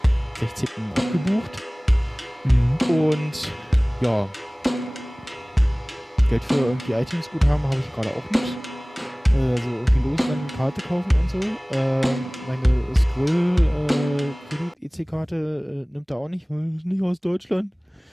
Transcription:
0.04 kick loud
0.04 ride medium
0.35 ride medium
0.66 ride medium
0.96 snare loud
0.96 ride loud
1.27 ride medium
1.57 ride medium
1.88 kick medium
1.88 ride medium
2.19 ride medium
2.50 kick medium
2.50 ride medium
2.80 snare loud
2.80 ride medium
3.12 ride medium
3.43 ride medium
3.73 kick loud
3.73 ride medium
4.04 ride medium
4.34 ride medium
4.64 snare loud
4.64 ride medium
4.96 ride medium
5.27 ride medium
5.57 kick medium
5.57 ride medium
5.89 ride medium
6.18 kick medium
6.18 ride medium
6.49 snare loud
6.49 ride medium
6.80 ride medium
7.10 ride medium
7.41 kick loud
7.41 ride medium
7.72 ride medium
8.03 ride medium
8.33 snare loud
8.33 ride loud
8.64 ride medium
8.96 snare soft
8.96 ride medium
9.25 kick medium
9.25 ride medium
9.57 ride medium
9.87 kick medium
9.87 ride medium
10.18 snare loud
10.18 ride medium
10.49 ride medium
10.79 ride medium
11.10 kick loud
11.10 ride medium
11.42 ride medium
11.73 ride medium
12.03 snare loud
12.03 ride medium
12.34 ride medium
12.64 kick medium
12.64 ride medium
12.96 kick medium
12.96 ride medium
13.27 ride medium
13.57 kick medium
13.57 ride medium
13.89 snare loud
13.89 ride medium
14.19 ride medium
14.51 ride medium

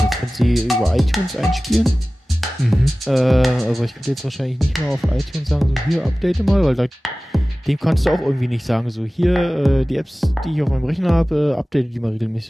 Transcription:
0.12 finger snap medium
0.12 open hi-hat medium
0.12 shaker medium
0.28 shaker soft
0.41 kick loud
0.56 open hi-hat soft
0.56 shaker medium
0.70 open hi-hat medium
0.70 low woodblock medium
0.70 shaker medium
0.85 udu loud
0.85 shaker soft
0.99 kick loud
0.99 open hi-hat soft
1.14 finger snap medium
1.14 open hi-hat soft
1.14 shaker medium
1.28 shaker medium
1.43 kick medium
1.43 low woodblock medium
1.43 shaker soft
1.57 open hi-hat soft
1.65 open hi-hat medium
1.72 open hi-hat soft
1.72 udu medium
1.72 shaker medium
1.86 kick loud
1.86 shaker medium
2.01 shaker soft
2.29 udu medium
2.29 shaker medium
2.43 finger snap medium
2.43 shaker medium
2.59 shaker soft
2.73 kick loud
2.87 shaker medium
3.01 shaker medium
3.16 shaker soft
3.30 kick loud
3.45 finger snap medium
3.45 shaker medium
3.59 shaker medium
3.75 shaker soft
4.03 shaker medium
4.17 shaker medium
4.33 shaker soft
4.61 kick medium
4.61 udu medium
4.61 shaker medium
4.75 finger snap medium
4.75 shaker medium
4.91 shaker soft
5.04 kick loud
5.20 shaker medium
5.33 shaker medium
5.47 udu medium
5.47 shaker soft
5.61 kick loud
5.76 finger snap medium
5.76 shaker medium
5.91 shaker medium
6.05 kick medium
6.05 shaker soft
6.34 udu medium
6.34 shaker medium
6.48 kick loud
6.48 shaker medium
6.63 shaker soft
6.92 shaker medium
7.05 finger snap medium
7.05 shaker medium
7.20 shaker soft
7.34 kick loud
7.50 shaker medium
7.64 shaker medium
7.78 shaker soft
7.92 kick loud
8.07 finger snap medium
8.07 shaker medium
8.21 shaker medium
8.36 shaker soft
8.65 shaker medium
8.79 shaker medium
8.94 shaker soft
9.23 kick medium
9.23 shaker medium
9.36 finger snap medium
9.36 shaker medium
9.52 shaker soft
9.65 kick loud
9.80 shaker medium
9.94 shaker medium
10.09 shaker soft
10.23 kick medium
10.37 finger snap medium
10.37 shaker medium
10.51 shaker medium
10.67 kick medium
10.95 shaker medium
11.09 kick medium

